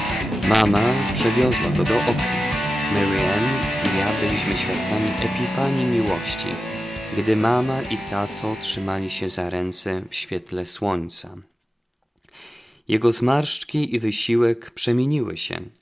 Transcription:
0.10 0.20 D1 loud
0.10 0.20 D2 loud
0.10 0.20 A2 loud
0.10 kick loud
0.10 open hi-hat medium
0.21 0.41 B0 medium
0.21 0.38 B1 medium
0.21 0.38 F#2 medium
0.21 kick medium
0.32 snare loud
0.32 open hi-hat medium
0.43 0.53 F#1 medium
0.43 0.53 F#2 medium
0.43 0.53 C#3 loud
0.43 kick loud
0.54 muted fingered electric bass stroke soft
0.54 muted distorted electric guitar stroke medium
0.54 open hi-hat medium
0.65 0.75 B0 medium
0.65 0.75 B1 medium
0.65 0.76 F#2 medium
0.65 kick medium
0.76 1.06 G1 loud
0.76 1.07 G2 loud
0.76 1.07 D3 loud
0.76 1.09 G3 loud
0.76 kick loud
0.76 open hi-hat medium
0.98 open hi-hat medium
1.08 1.19 G1 medium
1.08 1.19 G2 medium
1.08 1.20 D3 medium
1.08 kick medium
1.19 1.40 A1 medium
1.19 1.41 A2 loud
1.19 1.41 E3 loud
1.19 1.41 A3 loud
1.19 snare loud
1.19 open hi-hat medium
1.42 1.52 G1 medium
1.42 1.53 G2 medium
1.42 1.51 D3 medium
1.42 kick medium
1.42 open hi-hat medium
1.52 1.63 D2 medium
1.52 1.63 D3 medium
1.52 1.63 A3 medium
1.52 kick medium
1.64 1.74 G1 medium
1.64 1.74 G2 medium
1.64 1.74 D3 medium
1.64 kick loud
1.64 open hi-hat medium
1.75 1.85 G1 medium
1.75 1.86 G2 medium
1.75 1.85 D3 medium
1.75 kick medium
1.86 2.06 D2 loud
1.86 2.07 D3 medium
1.86 2.07 A3 loud
1.86 2.08 D4 loud
1.86 kick medium
1.86 open hi-hat medium
2.07 2.18 G1 medium
2.07 2.19 G2 medium
2.07 2.18 D3 medium
2.07 snare loud
2.07 open hi-hat medium
2.18 2.50 B1 medium
2.18 2.51 B2 loud
2.18 2.51 F#3 loud
2.18 2.52 B3 loud
2.18 kick loud
2.30 open hi-hat medium
2.51 3.15 D2 loud
2.51 3.17 D3 loud
2.51 3.17 A3 loud
2.51 3.18 D4 loud
2.51 kick loud
2.51 open hi-hat medium
2.74 open hi-hat medium
2.96 snare loud
2.96 open hi-hat medium
3.18 3.60 D2 loud
3.18 3.62 D3 loud
3.18 3.62 A3 loud
3.18 3.62 D4 loud
3.18 kick loud
3.18 open hi-hat medium
3.41 open hi-hat loud
3.63 3.84 D2 loud
3.63 3.84 D3 medium
3.63 3.85 A3 loud
3.63 3.85 D4 loud
3.63 kick loud
3.63 open hi-hat medium
3.85 3.95 B1 loud
3.85 3.95 B2 loud
3.85 3.96 F#3 loud
3.85 4.09 B4 medium
3.85 snare loud
3.85 open hi-hat medium
3.96 4.27 D2 medium
3.96 4.29 D3 medium
3.96 4.29 A3 loud
3.96 4.29 D4 medium
4.08 4.28 C#5 loud
4.08 snare medium
4.18 snare medium
4.29 4.48 B0 medium
4.29 6.05 B1 medium
4.29 6.06 F#2 loud
4.29 6.07 B2 loud
4.29 4.75 F#5 loud
4.29 kick loud
4.29 crash loud
4.51 4.70 B0 medium
4.51 kick loud
4.73 4.92 B0 medium
4.73 snare loud
4.73 open hi-hat medium
4.77 5.19 E5 medium
4.96 5.14 B0 medium
5.18 5.37 B0 medium
5.18 5.42 D5 loud
5.18 kick loud
5.18 open hi-hat medium
5.40 5.59 B1 medium
5.40 6.04 C#5 medium
5.63 5.81 A1 medium
5.63 snare loud
5.63 open hi-hat medium
5.84 6.03 G1 medium
6.06 6.26 A1 medium
6.06 7.83 A2 loud
6.06 7.84 E3 loud
6.06 7.84 A3 medium
6.06 6.54 B4 medium
6.06 kick loud
6.06 open hi-hat medium
6.29 6.48 A1 medium
6.29 kick medium
6.51 6.70 A1 medium
6.51 7.15 C#5 medium
6.51 snare loud
6.51 open hi-hat medium
6.74 6.92 A1 loud
6.96 7.15 A1 medium
6.96 kick loud
6.96 open hi-hat medium
7.17 7.36 A1 medium
7.40 7.59 G1 medium
7.40 7.61 B4 medium
7.40 snare loud
7.40 open hi-hat medium
7.52 snare soft
7.62 7.81 D1 medium
7.62 7.86 C#5 loud
7.83 8.04 G1 medium
7.83 9.61 G2 medium
7.83 9.61 D3 loud
7.83 9.62 G3 loud
7.83 8.31 G5 loud
7.83 kick loud
7.83 open hi-hat medium
8.07 8.26 G1 loud
8.07 kick medium
8.29 8.48 G1 medium
8.29 8.77 G5 medium
8.29 snare loud
8.29 open hi-hat medium
8.52 8.70 G1 medium
8.74 8.92 G1 medium
8.74 9.21 E5 loud
8.74 kick loud
8.74 open hi-hat medium
8.96 9.15 G2 medium
9.18 9.37 E1 medium
9.18 snare loud
9.18 open hi-hat medium
9.23 9.43 D5 medium
9.41 9.59 G#1 medium
9.45 10.95 C#5 medium
9.62 9.81 A1 medium
9.62 11.39 A2 medium
9.62 11.40 E3 medium
9.62 11.40 A3 loud
9.62 kick loud
9.62 open hi-hat medium
9.85 10.04 A1 medium
9.85 kick medium
10.08 10.26 A1 medium
10.08 snare loud
10.08 open hi-hat medium
10.30 10.48 A1 medium
10.30 kick medium
10.52 10.71 A1 medium
10.52 kick loud
10.52 open hi-hat medium
10.75 10.93 A2 medium
10.97 11.15 G1 medium
10.97 snare medium
11.08 snare medium
11.19 11.37 D2 medium
11.19 snare medium
11.31 snare medium

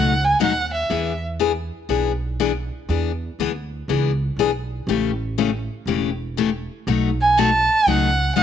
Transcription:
0.00 0.32 C#2 medium
0.00 0.12 B2 medium
0.00 0.12 F#3 medium
0.00 0.12 A3 medium
0.00 0.12 D#4 medium
0.00 0.12 F#4 medium
0.00 0.26 F#5 medium
0.24 0.41 G#5 medium
0.40 0.82 D#2 medium
0.40 0.51 B2 medium
0.40 0.52 F#3 medium
0.40 0.52 A3 medium
0.40 0.52 D#4 medium
0.40 0.52 F#4 medium
0.40 0.70 F#5 medium
0.74 1.19 E5 medium
0.90 1.69 E2 medium
0.90 1.11 E3 medium
0.90 1.12 B3 medium
0.90 1.12 D4 medium
0.90 1.12 G#4 medium
1.39 1.51 E3 medium
1.39 1.51 B3 medium
1.39 1.51 D4 medium
1.39 1.51 G#4 medium
1.89 2.68 B1 medium
1.89 2.11 E3 medium
1.89 2.11 B3 medium
1.89 2.11 D4 medium
1.89 2.11 G#4 medium
2.40 2.51 E3 medium
2.40 2.51 B3 medium
2.40 2.51 D4 medium
2.40 2.51 G#4 medium
2.89 3.28 E2 medium
2.89 3.10 E3 medium
2.89 3.11 B3 medium
2.89 3.11 D4 medium
2.89 3.11 G#4 medium
3.39 3.81 D2 medium
3.39 3.50 E3 medium
3.39 3.51 B3 medium
3.39 3.51 D4 medium
3.39 3.51 G#4 medium
3.88 4.30 C#2 medium
3.88 4.10 E3 medium
3.88 4.10 B3 medium
3.88 4.11 D4 medium
3.88 4.11 G#4 medium
4.36 4.79 B1 medium
4.36 4.50 E3 medium
4.36 4.50 B3 medium
4.36 4.50 D4 medium
4.36 4.50 G#4 medium
4.87 5.67 A1 medium
4.87 5.10 C#3 medium
4.87 5.10 E3 medium
4.87 5.10 A3 medium
4.87 5.10 C#4 medium
4.87 5.10 G4 medium
5.38 5.49 C#3 medium
5.38 5.49 E3 medium
5.38 5.49 A3 medium
5.38 5.49 C#4 medium
5.38 5.49 G4 medium
5.86 6.66 E1 medium
5.86 6.09 C#3 medium
5.86 6.09 E3 medium
5.86 6.09 A3 medium
5.86 6.10 C#4 medium
5.86 6.09 G4 medium
6.37 6.49 C#3 medium
6.37 6.49 E3 medium
6.37 6.49 A3 medium
6.37 6.49 C#4 loud
6.37 6.49 G4 medium
6.87 7.67 B1 loud
6.87 7.09 B2 medium
6.87 7.09 F#3 medium
6.87 7.09 A3 medium
6.87 7.09 D#4 medium
6.87 7.09 F#4 medium
7.21 7.40 G#5 medium
7.37 7.49 B2 medium
7.37 7.49 F#3 medium
7.37 7.49 A3 medium
7.37 7.49 D#4 medium
7.37 7.49 F#4 loud
7.37 7.90 A5 loud
7.87 8.29 C#2 medium
7.87 8.09 B2 medium
7.87 8.09 F#3 medium
7.87 8.09 A3 medium
7.87 8.09 D#4 medium
7.87 8.09 F#4 medium
7.87 8.36 F#5 loud
8.36 8.42 D#2 medium
8.36 8.42 B2 medium
8.36 8.42 F#3 medium
8.36 8.42 A3 medium
8.36 8.42 D#4 medium
8.36 8.42 F#4 medium
8.36 8.42 F#5 medium

